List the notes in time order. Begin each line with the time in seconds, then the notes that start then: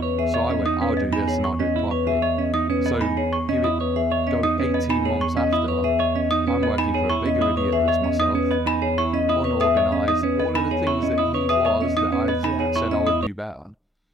Already playing: E2
0.02 B4 C#5
0.19 G#4 E5
0.34 C#5 D#5
0.50 C#4 D#5
0.66 D#4 D#6
0.81 C#4 B4
0.97 D#5
1.12 D#4 G#5 B5
1.28 G#4 C#5
1.44 C#6
1.60 C#4 D#5
1.76 E4
1.91 B4 C#5
2.07 G#4 E5
2.22 C#5 D#5
2.38 C#4 D#5
2.54 D#4 D#6
2.70 C#4 B4
2.86 B4 D#5
3.01 D#4 G#5 B5
3.17 G#4 C#5
3.33 C#6
3.49 C#4 D#5
3.64 E4 D#6
3.80 B4 C#5
3.96 G#4 E5
4.11 C#5 D#5
4.27 C#4 D#5
4.43 D#4 D#6
4.58 C#4 B4
4.74 B4 D#5
4.89 D#4 G#5 B5
5.05 G#4 C#5
5.21 C#6
5.37 C#4 D#5
5.53 E4 D#6
5.68 B4 C#5
5.84 G#4 E5
5.99 C#5 D#5
6.16 C#4 D#5
6.31 D#4 D#6
6.47 C#4 B4
6.63 B4 D#5
6.78 D#4 G#5 B5
6.94 G#4 C#5
7.10 E4 C#6
7.26 C#4 D#5
7.41 E4 D#6
7.57 B4 C#5
7.73 G#4 E5
7.88 C#5 D#5
8.03 C#4 D#5
8.19 D#4 D#6
8.35 C#4 B4
8.51 B4 D#5
8.66 D#4 G#5 B5
8.82 G#4 C#5
8.98 E4 C#6
9.13 C#4 D#5
9.29 E4 D#6
9.44 B4 C#5
9.60 G#4 E5 D#6
9.77 C#5 D#5
9.92 C#4 D#5
10.08 D#4 D#6
10.23 C#4 B4
10.39 B4 D#5
10.55 D#4 G#5 B5
10.71 G#4 C#5
10.87 E4 C#6
11.02 C#4 D#5
11.18 E4 D#6
11.34 B4 C#5
11.49 G#4 E5 D#6
11.65 C#5 D#5
11.81 C#4 D#5
11.97 D#4 D#6
12.12 C#4 B4
12.28 B4 D#5
12.43 D#4 G#5 B5
12.59 G#4 C#5
12.76 E4 C#6
12.91 C#4 D#5
13.07 E4 D#6
13.23 B4 C#5